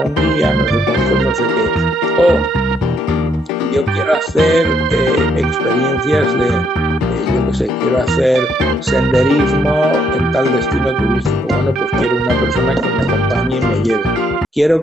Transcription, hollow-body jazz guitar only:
0.06 muted hollow-body jazz guitar stroke
0.16 E3 A#3 D4 G4
0.33 muted hollow-body jazz guitar stroke
0.44 muted hollow-body jazz guitar stroke
0.61 muted hollow-body jazz guitar stroke
0.87 E3 A#3 D4 G4
0.97 E3 A#3 D4 G4
1.23 muted hollow-body jazz guitar stroke
1.38 E3 A#3 D4 G4
1.49 E3 A#3 D4 G4
1.76 muted hollow-body jazz guitar stroke
1.92 muted hollow-body jazz guitar stroke
2.02 E3 A#3 D4 G4
2.29 muted hollow-body jazz guitar stroke
2.44 muted hollow-body jazz guitar stroke
2.54 muted hollow-body jazz guitar stroke
2.71 muted hollow-body jazz guitar stroke
2.81 E3 A#3 D4 G4
2.97 E3 A#3 D4 G4
3.07 F3 A#3 D4 G4
3.33 muted hollow-body jazz guitar stroke
3.49 F3 A#3 D4 G4
3.60 F3 A#3 D4 G4
3.86 muted hollow-body jazz guitar stroke
4.01 muted hollow-body jazz guitar stroke
4.13 muted hollow-body jazz guitar stroke
4.28 muted hollow-body jazz guitar stroke
4.37 F3 A#3 D4 G4
4.53 muted hollow-body jazz guitar stroke
4.64 muted hollow-body jazz guitar stroke
4.81 muted hollow-body jazz guitar stroke
5.07 F3 A#3 D4 G4
5.17 F3 A#3 D4 G4
5.43 muted hollow-body jazz guitar stroke
5.60 F3 A#3 D4 G4
5.70 F3 A#3 D4 G4
5.97 muted hollow-body jazz guitar stroke
6.13 muted hollow-body jazz guitar stroke
6.23 F3 A#3 D4 G4
6.49 muted hollow-body jazz guitar stroke
6.64 muted hollow-body jazz guitar stroke
6.75 muted hollow-body jazz guitar stroke
6.90 muted hollow-body jazz guitar stroke
7.01 F3 A#3 D4 G4
7.16 F3 A#3 D4 G4
7.26 E3 A#3 D4 G4
7.53 muted hollow-body jazz guitar stroke
7.69 E3 A#3 D4 G4
7.80 E3 A#3 D4 G4
8.08 muted hollow-body jazz guitar stroke
8.23 muted hollow-body jazz guitar stroke
8.34 muted hollow-body jazz guitar stroke
8.50 muted hollow-body jazz guitar stroke
8.60 E3 A#3 D4 G4
8.77 muted hollow-body jazz guitar stroke
8.87 muted hollow-body jazz guitar stroke
9.04 muted hollow-body jazz guitar stroke
9.30 E3 A#3 D4 G4
9.40 E3 A#3 D4 G4
9.67 muted hollow-body jazz guitar stroke
9.83 E3 A#3 D4 G4
9.93 E3 A#3 D4 G4
10.20 muted hollow-body jazz guitar stroke
10.36 muted hollow-body jazz guitar stroke
10.45 E3 A#3 D4 G4
10.72 muted hollow-body jazz guitar stroke
10.88 muted hollow-body jazz guitar stroke
10.99 muted hollow-body jazz guitar stroke
11.15 muted hollow-body jazz guitar stroke
11.26 E3 A#3 D4 G4
11.42 muted hollow-body jazz guitar stroke
11.51 F3 A#3 D4 G4
11.78 muted hollow-body jazz guitar stroke
11.94 F3 A#3 D4 A4
12.05 muted hollow-body jazz guitar stroke
12.21 muted hollow-body jazz guitar stroke
12.30 F3 A#3 D4 G4
12.46 muted hollow-body jazz guitar stroke
12.56 F3 A#3 D4 G4
12.72 muted hollow-body jazz guitar stroke
12.83 F3 A#3 D4 G4
12.98 muted hollow-body jazz guitar stroke
13.08 F3 A#3 D4 G4
13.36 muted hollow-body jazz guitar stroke
13.52 F3 A#3 D4 G4
13.62 F3 A#3 D4 G4
13.89 muted hollow-body jazz guitar stroke
14.06 F3 A#3 D4 G4
14.16 F3 A#3 D4 G4
14.41 muted hollow-body jazz guitar stroke

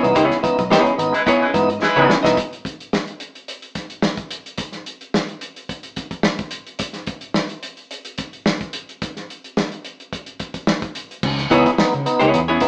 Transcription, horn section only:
1.12 G#3 E4 B4
1.40 G#3 E4 B4
1.81 G#3 E4 B4

